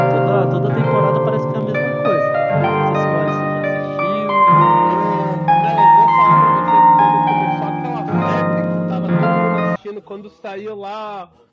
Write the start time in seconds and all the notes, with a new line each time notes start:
Already playing: C3 D#3 A#3 G4 D5 D#5 F5 G5
0.69 A#2 D3
0.77 A#3 G4
0.84 C5
1.74 D5
2.05 D#5
2.34 F5
2.49 G2 D3
2.57 A#3 F4
2.64 G5
2.94 D#5
3.27 D#5
3.63 D5
3.99 D6
4.29 C6
4.47 F2 D#3
4.54 G#3 F4
4.61 A#5
5.48 G#5
5.78 A#5
6.08 C6
6.25 F2 D#3
6.32 A#3 D4
6.68 A#5
6.98 G#5
7.27 G5
8.08 G#2 F3
8.14 A#3 C4
8.21 D#5
9.08 F2 D#3
9.15 A3 C4
9.23 F5
9.58 D#5